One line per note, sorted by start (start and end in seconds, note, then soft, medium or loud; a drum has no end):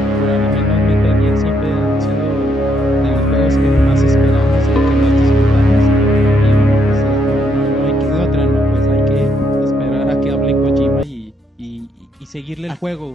0.00 11.03 C#2 medium
0.00 11.03 G#2 medium
0.00 11.03 C#4 medium
0.00 11.03 G#4 medium
0.00 11.03 C#5 medium
0.00 11.03 D#5 medium
3.76 taiko medium
4.76 10.76 C#4 medium